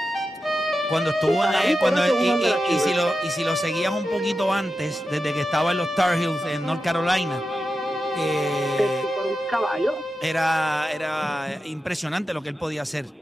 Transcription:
0.00 0.16 A#5 medium
0.15 0.23 G5 medium
0.44 0.72 D#5 medium
0.73 1.01 D5 medium
1.01 1.30 D#5 medium
1.30 1.58 F5 medium
1.58 1.87 D#5 medium
1.88 2.46 D5 medium
2.46 3.02 G4 medium
2.46 3.06 C5 medium
3.07 3.38 D#5 medium
3.38 3.70 D5 medium
3.72 4.04 C5 medium
4.06 4.39 A#4 medium
4.40 5.11 C5 medium
5.11 6.61 D5 medium
6.64 6.85 C4 soft
6.84 9.73 G4 soft
6.84 11.35 C5 medium

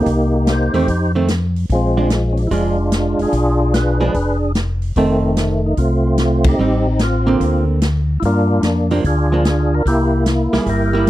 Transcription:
0.00 0.72 A#3 medium
0.00 0.48 D#4 medium
0.00 0.34 G4 loud
0.06 0.70 C2 medium
0.06 kick soft
0.06 open hi-hat soft
0.36 0.47 G4 medium
0.47 1.12 D#4 medium
0.47 1.12 G4 medium
0.47 1.12 C5 medium
0.47 snare medium
0.47 closed hi-hat medium
0.74 0.87 E2 medium
0.74 0.87 D#3 medium
0.74 0.87 A3 medium
0.74 0.87 C4 medium
0.74 open hi-hat soft
0.88 1.65 F2 medium
0.88 kick soft
0.88 open hi-hat soft
1.15 1.28 D#3 medium
1.15 1.28 A3 medium
1.15 1.28 C4 medium
1.28 snare medium
1.28 closed hi-hat medium
1.56 open hi-hat soft
1.69 2.47 A#1 medium
1.69 2.49 F3 medium
1.69 2.49 G#3 medium
1.69 kick soft
1.69 open hi-hat soft
1.75 2.10 C4 medium
1.97 2.09 F3 medium
1.97 2.09 G#3 medium
1.97 2.10 D4 medium
2.10 snare medium
2.10 closed hi-hat medium
2.33 2.38 C#4 medium
2.37 2.43 D4 medium
2.37 open hi-hat soft
2.47 3.15 F1 medium
2.47 2.52 E4 medium
2.47 kick soft
2.47 open hi-hat soft
2.51 2.76 F3 medium
2.51 2.76 G#3 medium
2.51 3.29 G#3 medium
2.51 2.76 D4 medium
2.51 3.21 D4 medium
2.51 3.21 F4 medium
2.92 snare medium
2.92 closed hi-hat medium
3.19 3.26 F1 soft
3.19 3.74 D4 medium
3.19 3.98 F4 medium
3.19 3.60 G#4 loud
3.19 open hi-hat soft
3.33 4.10 B1 loud
3.33 kick soft
3.33 open hi-hat soft
3.62 3.74 G#4 loud
3.74 4.52 D4 medium
3.74 4.52 G#4 medium
3.74 4.38 B4 loud
3.74 snare medium
3.74 closed hi-hat medium
4.01 4.13 F3 medium
4.01 4.13 G#3 medium
4.01 4.14 D4 medium
4.14 4.92 F1 medium
4.14 kick soft
4.14 open hi-hat soft
4.55 snare medium
4.55 closed hi-hat soft
4.82 open hi-hat soft
4.96 5.74 F1 medium
4.96 5.59 D#3 medium
4.96 5.75 D#3 medium
4.96 5.74 A3 medium
4.96 5.59 A3 medium
4.96 5.35 C4 medium
4.96 5.59 C4 medium
4.96 kick soft
4.96 open hi-hat soft
5.37 snare medium
5.37 closed hi-hat medium
5.66 5.79 D#4 medium
5.77 6.55 C2 loud
5.77 6.56 A3 medium
5.77 6.47 C4 medium
5.77 6.48 F4 loud
5.77 kick soft
5.77 open hi-hat soft
6.18 snare medium
6.18 closed hi-hat medium
6.44 7.02 C4 medium
6.44 kick medium
6.44 ride medium
6.48 6.87 D#4 medium
6.48 6.89 G4 loud
6.59 7.36 A1 medium
6.59 6.83 G3 soft
6.59 6.84 C4 soft
6.59 6.84 D#4 medium
6.88 7.01 D#4 medium
6.99 7.65 C4 medium
6.99 snare medium
6.99 closed hi-hat medium
7.03 7.65 F4 medium
7.27 7.79 D3 medium
7.27 7.79 A#3 medium
7.27 7.79 C4 medium
7.40 8.18 D2 medium
7.40 kick soft
7.40 open hi-hat soft
7.82 snare medium
7.82 closed hi-hat medium
8.20 8.60 G2 medium
8.20 8.23 E4 medium
8.20 kick soft
8.20 open hi-hat soft
8.25 9.01 A#3 medium
8.25 9.02 D4 medium
8.25 8.62 F4 medium
8.62 9.00 F2 medium
8.62 snare medium
8.62 closed hi-hat medium
8.90 9.03 F3 medium
8.90 9.03 A#3 medium
8.90 9.03 D4 medium
8.90 9.03 G4 medium
8.90 open hi-hat soft
9.04 9.81 D2 medium
9.04 9.83 D4 medium
9.04 9.83 F4 medium
9.04 9.74 G#4 medium
9.04 kick soft
9.04 open hi-hat soft
9.32 9.44 F3 medium
9.32 9.44 A#3 medium
9.32 9.45 D4 medium
9.45 snare medium
9.45 closed hi-hat soft
9.75 9.87 A#4 medium
9.85 10.49 C2 medium
9.85 10.64 A#3 medium
9.85 10.64 E4 medium
9.85 10.24 G4 medium
9.85 kick soft
9.85 open hi-hat soft
10.26 snare medium
10.26 closed hi-hat medium
10.53 10.60 C2 soft
10.53 10.91 G3 medium
10.53 10.91 A#3 medium
10.53 10.91 E4 medium
10.53 10.69 G#4 medium
10.53 snare medium
10.53 open hi-hat soft
10.66 11.10 G1 medium
10.66 11.10 E4 medium
10.66 11.10 G4 medium
10.66 11.10 A#4 medium
10.66 kick soft
10.66 open hi-hat soft
10.93 11.06 G3 medium
10.93 11.06 A#3 medium
10.93 11.06 E4 medium

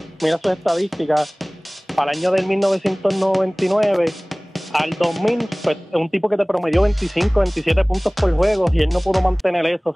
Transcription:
0.20 open hi-hat loud
0.32 closed hi-hat medium
0.44 kick loud
0.44 snare medium
0.44 closed hi-hat medium
0.68 open hi-hat medium
0.81 closed hi-hat medium
0.93 kick loud
0.93 snare medium
0.93 closed hi-hat medium
1.17 open hi-hat loud
1.29 closed hi-hat medium
1.41 kick loud
1.41 snare medium
1.41 closed hi-hat medium
1.65 open hi-hat medium
1.78 closed hi-hat medium
1.89 kick loud
1.89 snare medium
1.89 closed hi-hat medium
2.14 open hi-hat loud
2.26 closed hi-hat soft
2.38 kick loud
2.38 snare medium
2.38 closed hi-hat medium
2.62 open hi-hat medium
2.74 closed hi-hat medium
2.86 kick loud
2.86 snare medium
2.86 closed hi-hat medium
3.10 snare medium
3.10 open hi-hat loud
3.23 closed hi-hat medium
3.35 kick loud
3.35 snare medium
3.35 closed hi-hat medium
3.59 snare medium
3.59 open hi-hat medium
3.71 closed hi-hat medium
3.83 kick loud
3.83 snare medium
3.83 closed hi-hat medium
4.07 snare medium
4.07 open hi-hat loud
4.19 closed hi-hat soft
4.31 kick loud
4.31 snare medium
4.31 closed hi-hat medium
4.55 snare medium
4.55 open hi-hat loud
4.68 closed hi-hat medium
4.80 kick loud
4.80 snare loud
4.80 closed hi-hat medium
4.92 snare medium
5.04 snare loud
5.04 open hi-hat loud
5.16 snare medium
5.16 closed hi-hat soft
5.28 kick loud
5.28 snare loud
5.28 closed hi-hat medium
5.40 snare medium
5.52 snare loud
5.52 open hi-hat loud
5.64 snare medium
5.64 closed hi-hat medium
6.73 kick loud
6.73 closed hi-hat medium
6.73 crash loud
6.98 open hi-hat loud
7.10 closed hi-hat medium
7.21 kick loud
7.21 clap loud
7.21 closed hi-hat medium
7.46 open hi-hat medium
7.58 closed hi-hat medium
7.70 kick loud
7.70 closed hi-hat medium
7.94 open hi-hat loud
8.07 closed hi-hat medium
8.18 kick loud
8.18 clap loud
8.18 closed hi-hat medium
8.43 open hi-hat medium
8.55 closed hi-hat medium
8.67 kick loud
8.67 closed hi-hat medium
8.79 kick medium
8.91 open hi-hat loud
9.03 closed hi-hat medium
9.15 kick loud
9.15 clap loud
9.15 closed hi-hat medium

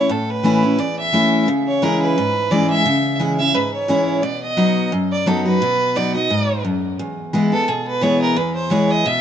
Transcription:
0.00 0.10 C#4 soft
0.00 0.12 C#5 medium
0.09 0.76 A2 medium
0.09 0.32 A4 medium
0.30 0.81 B4 medium
0.43 0.63 E3 medium
0.43 0.63 A3 medium
0.43 0.63 C#4 medium
0.43 0.61 E4 loud
0.63 0.79 C#4 soft
0.63 0.78 E4 medium
0.78 1.45 E2 medium
0.78 0.98 D5 medium
0.98 1.45 E5 loud
1.12 1.46 E3 medium
1.12 1.47 A3 medium
1.12 1.47 C#4 medium
1.12 1.47 E4 medium
1.48 2.14 C#3 medium
1.67 1.84 C#5 medium
1.82 2.15 E3 medium
1.82 2.16 G#3 medium
1.82 2.16 C#4 medium
1.82 2.16 E4 loud
1.82 2.01 A#4 medium
2.01 2.53 B4 medium
2.18 2.83 G#2 medium
2.51 2.84 E3 medium
2.51 2.85 G#3 medium
2.51 2.85 C#4 medium
2.51 2.85 E4 medium
2.51 2.69 D5 medium
2.70 3.17 E5 loud
2.86 3.52 C#3 medium
3.19 3.38 E3 medium
3.19 3.39 G#3 medium
3.19 3.39 C#4 medium
3.19 3.37 E4 medium
3.38 3.55 C#4 medium
3.38 3.54 E4 medium
3.38 3.56 E5 loud
3.54 4.21 G#2 medium
3.54 3.72 B4 medium
3.73 4.24 C#5 medium
3.88 4.22 E3 medium
3.88 4.22 G#3 medium
3.88 4.22 C#4 medium
3.88 4.23 E4 loud
4.22 4.89 B2 medium
4.22 4.42 D5 medium
4.42 4.89 D#5 medium
4.57 4.91 F#3 medium
4.57 4.91 B3 medium
4.57 4.91 D#4 medium
4.57 4.91 F#4 medium
4.92 5.58 F#2 medium
5.12 5.29 D5 medium
5.26 5.45 F#3 medium
5.26 5.46 B3 medium
5.26 5.46 D#4 medium
5.26 5.44 F#4 medium
5.26 5.46 A4 medium
5.46 5.62 D#4 soft
5.46 5.61 F#4 medium
5.46 5.98 B4 loud
5.62 6.28 B2 medium
5.95 6.14 F#3 medium
5.95 6.14 B3 medium
5.95 6.15 D#4 medium
5.95 6.13 F#4 medium
5.95 6.15 D5 medium
6.14 6.31 D#4 soft
6.14 6.30 F#4 medium
6.14 6.62 D#5 medium
6.30 6.63 G#2 medium
6.65 6.98 F#2 medium
6.99 7.65 E2 medium
7.33 7.52 E3 medium
7.33 7.52 G#3 medium
7.33 7.52 B3 medium
7.33 7.51 E4 medium
7.52 7.68 B3 soft
7.52 7.67 E4 medium
7.52 7.70 A4 loud
7.68 8.34 B2 loud
7.68 7.86 G#4 medium
7.87 8.04 B4 medium
8.01 8.35 E3 medium
8.01 8.35 G#3 medium
8.01 8.36 B3 medium
8.01 8.36 E4 medium
8.01 8.21 C#5 medium
8.21 8.38 A#4 medium
8.36 9.03 E2 loud
8.36 8.54 B4 medium
8.55 8.73 C5 medium
8.70 9.04 E3 medium
8.70 9.04 G#3 medium
8.70 9.04 B3 medium
8.70 9.05 E4 medium
8.70 8.92 C#5 medium
8.90 9.07 D#5 loud
9.06 9.21 B2 medium
9.06 9.21 E5 loud

